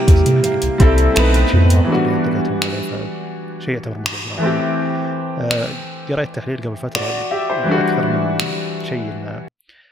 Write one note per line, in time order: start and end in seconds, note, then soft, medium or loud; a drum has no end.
0.00 1.23 C3 medium
0.00 0.78 G3 medium
0.00 0.42 A#3 medium
0.00 0.80 C4 medium
0.00 0.79 E4 medium
0.00 0.81 E4 medium
0.00 1.24 G4 medium
0.00 1.18 A#4 medium
0.08 0.21 E2 loud
0.08 kick medium
0.08 closed hi-hat medium
0.26 0.40 C3 medium
0.26 closed hi-hat soft
0.43 1.15 A#3 medium
0.43 closed hi-hat medium
0.62 0.70 C2 soft
0.62 closed hi-hat soft
0.78 1.08 C2 medium
0.78 1.15 G3 medium
0.78 1.14 C4 medium
0.78 1.23 E4 medium
0.78 1.16 E4 medium
0.78 kick loud
0.78 closed hi-hat medium
0.82 1.17 A4 medium
0.98 closed hi-hat soft
1.14 1.44 B1 loud
1.14 1.73 A3 medium
1.14 2.45 B3 medium
1.14 1.74 C4 medium
1.14 1.74 D#4 medium
1.14 finger snap loud
1.14 closed hi-hat medium
1.19 1.75 B4 medium
1.34 closed hi-hat soft
1.53 1.80 F2 medium
1.70 closed hi-hat medium
1.84 4.35 E3 medium
1.84 1.94 F#3 soft
1.89 4.40 G3 medium
1.89 4.38 D4 medium
1.89 4.39 F#4 medium
2.62 finger snap medium
4.06 finger snap loud
4.38 7.24 E3 medium
4.38 7.26 A3 medium
4.43 7.27 C4 medium
4.43 6.92 G4 medium
5.51 finger snap medium
6.95 7.29 F#4 soft
6.95 7.29 D5 medium
6.95 finger snap loud
7.31 7.48 G4 medium
7.31 7.48 E5 medium
7.50 7.84 E4 medium
7.50 7.83 C5 medium
7.63 9.48 E3 medium
7.63 9.48 G3 medium
7.69 9.09 D4 medium
7.69 9.11 F#4 medium
8.40 finger snap medium